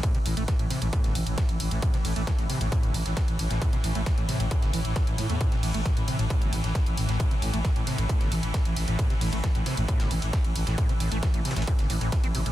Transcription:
<<
  \new Staff \with { instrumentName = "Synth drone" } { \clef bass \time 4/4 \key a \minor \tempo 4 = 134 <a, e>1~ | <a, e>1~ | <a, e>1~ | <a, e>1~ |
<a, e>1~ | <a, e>1~ | <a, e>1 | }
  \new Staff \with { instrumentName = "Acid bass" } { \clef bass \time 4/4 \key a \minor a,16 c16 a,16 a16 e16 a,16 c16 a,16 a,8 d16 r4 a,16 | a,16 c16 a,16 a16 e16 a,16 c16 a,16 a,8 d16 r4 a,16 | a,16 c16 a,16 a16 e16 a,16 c16 a,16 a,16 r16 e16 r8. a,16 a16 | a,16 c16 a,16 a16 e16 a,16 c16 a,16 a,8 d16 r4 a,16 |
a,16 c16 a,16 a16 e16 a,16 c16 a,16 a,8 d16 r4 a,16 | a,16 c16 a,16 a16 e16 a,16 c16 a,16 a,8 d16 r4 a,16 | a,16 c16 a,16 a16 e16 a,16 c16 a,16 a,16 r16 a,16 a,16 r16 c'16 c16 a,16 | }
  \new Staff \with { instrumentName = "FM bass" } { \clef bass \time 4/4 \key a \minor r8 a,,16 a,,16 r16 a,,16 r16 a,,16 r16 g,,16 a,,16 a,,16 r16 a,,16 a,,16 a,,16 | r8 a,,16 a,,16 r16 a,,16 r16 a,,16 r16 g,,16 a,,16 a,,16 r16 a,,16 a,,16 a,,16 | r8 a,,16 a,,16 r16 a,,16 r16 a,,16 r16 g,,16 a,,16 a,,16 r16 a,,16 a,16 e,16 | r8 a,,16 a,,16 r16 a,,16 r16 a,,16 r16 g,,16 a,,16 a,,16 r16 a,,16 a,,16 a,,16 |
r8 a,,16 a,,16 r16 a,,16 r16 a,,16 r16 g,,16 a,,16 a,,16 r16 a,,16 a,,16 a,,16 | r8 a,,16 a,,16 r16 a,,16 r16 a,,16 r16 g,,16 a,,16 a,,16 r16 a,,16 a,,16 a,,16 | r8 a,,16 a,,16 r16 a,,16 r16 a,,16 r16 g,,16 a,,16 a,,16 r16 a,,16 a,,16 a,,16 | }
  \new DrumStaff \with { instrumentName = "Drums" } \drummode { \time 4/4 <hh bd cymr>16 <hh cymr>16 <hh hho cymr>16 <hh cymr>16 <hh bd cymr sn>16 <hh cymr>16 <hh hho cymr sn>16 <hh cymr>16 <hh bd cymr>16 <hh cymr sn>16 <hh hho cymr>16 <hh cymr>16 <hh bd cymr sn>16 <hh cymr>16 <hh hho cymr>16 <hh cymr>16 | <hh bd cymr>16 <hh cymr sn>16 <hho cymr>16 <hh cymr>16 <hh bd cymr sn>16 <hh cymr>16 <hh hho cymr>16 <hh cymr>16 <hh bd cymr>16 <hh cymr>16 <hh hho cymr>16 <hh cymr sn>16 <hh bd cymr sn>16 <hh cymr>16 <hh hho cymr>16 <hh cymr sn>16 | <hh bd cymr>16 <hh cymr>16 <hh hho cymr>16 <hh cymr>16 <hh bd cymr sn>16 <hh cymr>16 <hh hho cymr sn>16 <hh cymr>16 <hh bd cymr>16 <hh cymr sn>16 <hh hho cymr>16 <hh cymr>16 <hh bd cymr sn>16 <hh cymr>16 <hh hho cymr>16 <hh cymr>16 | <hh bd cymr>16 <hh cymr sn>16 <hho cymr>16 <hh cymr>16 <hh bd cymr sn>16 <hh cymr>16 <hh hho cymr>16 <hh cymr>16 <hh bd cymr>16 <hh cymr>16 <hh hho cymr>16 <hh cymr sn>16 <hh bd cymr sn>16 <hh cymr>16 <hh hho cymr>16 <hh cymr sn>16 |
<hh bd cymr>16 <hh cymr>16 <hh hho cymr>16 <hh cymr>16 <hh bd cymr sn>16 <hh cymr>16 <hh hho cymr sn>16 <hh cymr>16 <hh bd cymr>16 <hh cymr sn>16 <hh hho cymr>16 <hh cymr>16 <hh bd cymr sn>16 <hh cymr>16 <hh hho cymr>16 <hh cymr>16 | <hh bd cymr>16 <hh cymr sn>16 <hho cymr>16 <hh cymr>16 <hh bd cymr sn>16 <hh cymr>16 <hh hho cymr sn>16 <hh cymr>16 <hh bd cymr>16 <hh cymr sn>16 <hh hho cymr>16 <hh cymr>16 <hh bd cymr sn>16 <hh cymr>16 <hh hho cymr>16 <hh cymr sn>16 | <hh bd cymr>16 <hh cymr>16 <hh hho cymr>16 <hh cymr>16 <hh bd cymr sn>16 <hh cymr>16 <hh hho cymr>32 <hh sn>32 <hh cymr sn>32 <hh sn>32 <hh bd cymr>16 <hh cymr sn>16 <hh hho cymr>16 <hh cymr>16 <hh bd cymr sn>16 <hh cymr>16 <hh hho cymr>16 <hh cymr>16 | }
>>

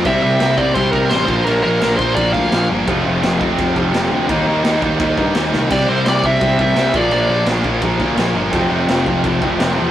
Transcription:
<<
  \new Staff \with { instrumentName = "Lead electric guitar" } { \time 4/4 \key bes \lydian \tempo 4 = 170 e''8 e''4 d''8 c''8 bes'8 c''8 c''8 | bes'8 bes'4 c''8 d''8 f''4 r8 | r1 | r1 |
d''8 c''8 d''8 e''4 e''4 d''8 | d''4 r2. | r1 | }
  \new Staff \with { instrumentName = "Distorted electric guitar" } { \time 4/4 \key bes \lydian <c g c' e' g'>2.~ <c g c' e' g'>8 <bes, f bes d' f'>8~ | <bes, f bes d' f'>2.~ <bes, f bes d' f'>8 r8 | <f, c f a c' f'>1 | <ees g bes ees'>1 |
<c g c' e'>2.~ <c g c' e'>8 <bes, f bes d'>8~ | <bes, f bes d'>2.~ <bes, f bes d'>8 r8 | <f, c f a c'>1 | }
  \new Staff \with { instrumentName = "Distorted electric guitar" } { \clef bass \time 4/4 \key bes \lydian <c g c'>8 <c g c'>8 <c g c'>8 <c g c'>8 <c g c'>8 <c g c'>8 <c g c'>8 <bes, f bes>8 | <bes, f bes>8 <bes, f bes>8 <bes, f bes>8 <bes, f bes>8 <bes, f bes>8 <bes, f bes>8 <bes, f bes>8 <bes, f bes>8 | <f, c f>8 <f, c f>8 <f, c f>8 <f, c f>8 <f, c f>8 <f, c f>8 <f, c f>8 <f, c f>8 | <ees bes ees'>8 <ees bes ees'>8 <ees bes ees'>8 <ees bes ees'>8 <ees bes ees'>8 <ees bes ees'>8 <ees bes ees'>8 <ees bes ees'>8 |
<c g c'>8 <c g c'>8 <c g c'>8 <c g c'>8 <c g c'>8 <c g c'>8 <c g c'>8 <bes, f bes>8 | <bes, f bes>8 <bes, f bes>8 <bes, f bes>8 <bes, f bes>8 <bes, f bes>8 <bes, f bes>8 <bes, f bes>8 <bes, f bes>8 | <f, c f>8 <f, c f>8 <f, c f>8 <f, c f>8 <f, c f>8 <f, c f>8 <f, c f>8 <f, c f>8 | }
  \new Staff \with { instrumentName = "Distorted electric guitar" } { \clef bass \time 4/4 \key bes \lydian <c g c'>8 <c g c'>8 <c g c'>8 <c g c'>8 <c g c'>8 <c g c'>8 <c g c'>8 <bes, f bes>8 | <bes, f bes>8 <bes, f bes>8 <bes, f bes>8 <bes, f bes>8 <bes, f bes>8 <bes, f bes>8 <bes, f bes>8 <bes, f bes>8 | <f, c f>8 <f, c f>8 <f, c f>8 <f, c f>8 <f, c f>8 <f, c f>8 <f, c f>8 <f, c f>8 | <ees bes ees'>8 <ees bes ees'>8 <ees bes ees'>8 <ees bes ees'>8 <ees bes ees'>8 <ees bes ees'>8 <ees bes ees'>8 <ees bes ees'>8 |
<c g c'>8 <c g c'>8 <c g c'>8 <c g c'>8 <c g c'>8 <c g c'>8 <c g c'>8 <bes, f bes>8 | <bes, f bes>8 <bes, f bes>8 <bes, f bes>8 <bes, f bes>8 <bes, f bes>8 <bes, f bes>8 <bes, f bes>8 <bes, f bes>8 | <f, c f>8 <f, c f>8 <f, c f>8 <f, c f>8 <f, c f>8 <f, c f>8 <f, c f>8 <f, c f>8 | }
  \new Staff \with { instrumentName = "Picked electric bass" } { \clef bass \time 4/4 \key bes \lydian c,8 c,8 c,4 c,8 c,8 a,,8 bes,,8 | bes,,8 bes,,8 bes,,8 bes,,8 bes,,8 d,8 bes,,8 g,,8 | f,,8 f,,8 f,,4 f,,8 f,,8 f,,8 d,8 | ees,8 ees,8 ees,8 ees,8 ees,8 g,8 ees,8 c,8 |
c,8 c,8 c,4 c,8 c,8 c,8 bes,,8 | bes,,8 bes,,8 bes,,8 bes,,8 bes,,8 d,8 bes,,8 g,,8 | f,,8 f,,8 f,,4 f,,8 f,,8 f,,8 e,8 | }
  \new DrumStaff \with { instrumentName = "Drums" } \drummode { \time 4/4 <cymc bd>4 <cymc sn>8 bd8 <cymc bd>8 bd8 <cymc sn>8 bd8 | cymc4 <cymc sn>8 bd8 <cymc bd>8 bd8 <cymc sn>4 | <cymc bd>4 <cymc sn>8 bd8 <cymc bd>8 bd8 <cymc sn>4 | <cymc bd>4 <cymc sn>8 bd8 <cymc bd>8 bd8 <cymc sn>8 sn8 |
<cymc bd>4 <cymc sn>8 bd8 <cymc bd>8 bd8 <cymc sn>8 bd8 | cymc4 <cymc sn>8 bd8 <cymc bd>8 bd8 <cymc sn>4 | <cymc bd>4 <cymc sn>8 bd8 <cymc bd>8 bd8 <cymc sn>4 | }
>>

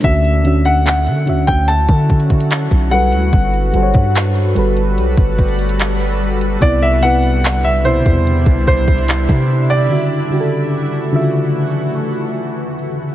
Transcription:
<<
  \new Staff \with { instrumentName = "Grand piano" } { \time 4/4 \key d \major \tempo 4 = 73 e''8. fis''16 fis''8. g''16 a''4. fis''8~ | fis''4 r2. | d''16 e''16 fis''8. e''16 c''4 c''4~ c''16 d''16~ | d''2.~ d''8 r8 | }
  \new Staff \with { instrumentName = "FM electric piano" } { \time 4/4 \key d \major <d cis' fis' e''>8 <d cis' fis' e''>4 <d cis' fis' e''>4. r8 <g fis' a' b'>8~ | <g fis' a' b'>8 <g fis' a' c'' cis''>4 <g fis' a' b'>4. r4 | <c b e' d''>8 <c b e' b'>4 <b, c e' e''>4. r4 | <cis d fis' e''>8 <cis d fis' g' a'>4 <cis d f' fis' e''>4. r4 | }
  \new Staff \with { instrumentName = "Ambient pad" } { \time 4/4 \key d \major <d cis' e' fis'>2.~ <d cis' e' fis'>8 <g a' b'>8~ | <g a' b'>1 | <d g d' e'>1 | <e a fis'>1 | }
  \new Staff \with { instrumentName = "808-style bass" } { \clef bass \time 4/4 \key d \major d,4~ d,16 d16 d,16 d,8 d4 b,,8 d,16 | g,,8 g,,16 g,8. g,,8 b,,16 g,,4.~ g,,16 | c,4.~ c,16 e,8 c,16 c,16 c,8 c8. | r1 | }
  \new DrumStaff \with { instrumentName = "Drums" } \drummode { \time 4/4 <hh bd>16 hh16 hh16 hh16 <hc hh>16 hh16 hh16 <hh bd>16 hh16 <hh bd>16 <hh bd>32 hh32 <hh bd>32 hh32 <hc hh>16 <hh bd>8 hh16 | <hh bd>16 hh16 hh16 <hh bd>16 <hc hh>16 hh16 hh16 hh16 hh16 <hh bd>16 <hh bd>32 hh32 hh32 hh32 <hc hh>16 hh8 hh16 | <hh bd>16 hh16 hh16 hh16 <hc hh>16 hh16 hh16 <hh bd>16 hh16 <hh bd>16 <hh bd>32 hh32 <hh bd>32 hh32 <hc hh>16 <hh bd>8 hh16 | r4 r4 r4 r4 | }
>>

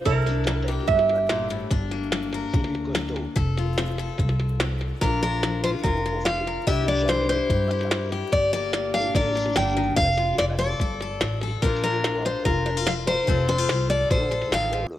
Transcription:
<<
  \new Staff \with { instrumentName = "Steel-string acoustic guitar" } { \time 4/4 \key bes \major \tempo 4 = 145 r1 | r1 | r1 | bes'8 bes'4 c''8 bes'4 f''4 |
e''8 d''8 c''8 c''2 r8 | d''8 d''4 f''8 d''4 g''4 | f''4 d''8 d''2 r8 | bes'8 bes'4 c''8 bes'4 f''8 c''8~ |
c''8 c''4 d''8 c''4 f''4 | }
  \new Staff \with { instrumentName = "Resonator guitar played with a steel bar" } { \time 4/4 \key bes \major bes'2 e''4. r8 | r1 | r1 | r1 |
r1 | r1 | r1 | r1 |
r1 | }
  \new Staff \with { instrumentName = "Steel-string acoustic guitar" } { \time 4/4 \key bes \major << { e'8 d'4 g'2~ g'8 | d'8 bes4 bes'2~ bes'8 | a'8 f'4 a'2~ a'8 | <f d' f'>8 d'4 f'8 f'8 f'4 bes'8 |
<g d' e' g'>8 d'4 e'8 g'8 e'4 g'8~ | g'8 bes4 d'8 bes'8 d'4. | r8 f'4 a'8 a'8 a'4 a'8 | <f d' f'>8 d'4 f'8 f'8 d'16 f'8. bes'8 |
<c' f' a'>8 d'16 f'8. a'8 a'8 a'4. | } \\ { c4 g4 g,4 bes,8 a,8 | g,4 g4 d4 g4 | f4 c'4 c4 c'4 | bes,4 f4 bes,4 f4 |
c4 g4 g,4 g4 | g,4 g4 d4 d8 ees8 | f4 c'4 c4 c'4 | bes,4 f4 bes,4 f4 |
f4 c'4 c4 ees8 f8 | } >> }
  \new Staff \with { instrumentName = "Upright bass" } { \clef bass \time 4/4 \key bes \major c,2 g,,2 | g,,2 d,2 | f,,2 c,2 | bes,,2 f,,2 |
c,2 g,2 | g,,2 a,,4 g,,4 | f,,4 f,,4 g,,4 a,,4 | bes,,2 f,,2 |
f,,4 c,4 bes,,4 a,,4 | }
  \new DrumStaff \with { instrumentName = "Drums" } \drummode { \time 4/4 <bd sn>8 sn8 <hhp sn>8 sn8 <bd sn>16 sn16 sn8 <hhp sn>8 sn8 | <bd sn>8 sn8 <hhp sn>8 sn8 <bd sn>16 sn16 sn8 <hhp sn>8 sn8 | <bd sn>8 sn8 <hhp sn>8 sn8 <bd sn>16 sn16 sn8 <hhp sn>8 sn8 | <bd sn>8 sn8 <hhp sn>8 sn8 <bd sn>8 sn8 <hhp sn>8 sn8 |
<bd sn>8 sn8 <hhp sn>8 sn8 <bd sn>8 sn16 sn16 <hhp sn>8 sn8 | <bd sn>8 sn8 <hhp sn>8 sn8 <bd sn>8 sn16 sn16 <hhp sn>8 sn8 | <bd sn>8 sn8 <hhp sn>8 sn8 <bd sn>8 sn8 <hhp sn>8 sn8 | <bd sn>8 sn8 <hhp sn>8 sn8 <bd sn>8 sn8 <hhp sn>8 sn8 |
<bd sn>8 sn8 <hhp sn>8 sn8 <bd sn>8 sn16 sn16 <hhp sn>8 sn8 | }
>>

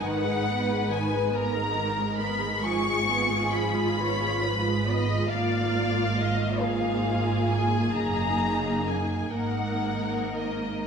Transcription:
<<
  \new Staff \with { instrumentName = "Violin section" } { \time 12/8 \key ees \minor \tempo 4. = 45 ges''4 aes''8 bes''4 ces'''8 des'''4 ces'''2 | d''4 ees''8 f''4 aes''8 bes''4 aes''8 ges''4 ees''8 | }
  \new Staff \with { instrumentName = "Violin section" } { \time 12/8 \key ees \minor ces''4. bes'4. aes'4. des''8 ces''8 ees''8 | f''4. aes'2. bes'4. | }
  \new Staff \with { instrumentName = "Viola section" } { \clef bass \time 12/8 \key ees \minor << { ees'2. f'2. | f'4. f'4. ees'4. ees'4. | } \\ { ees16 aes16 ces'16 aes16 ees16 aes16 ces'16 aes16 ees16 aes16 ces'16 aes16 f16 aes16 ces'16 aes16 f16 aes16 ces'16 aes16 f16 aes16 ces'16 aes16 | bes4. bes4. bes4. bes4. | } >> }
  \new Staff \with { instrumentName = "Cello section" } { \clef bass \time 12/8 \key ees \minor aes,1. | aes,2. ges,4. aes,4. | }
  \new Staff \with { instrumentName = "Double bass section" } { \clef bass \time 12/8 \key ees \minor aes,,1. | aes,,2. ges,,4. aes,,4. | }
>>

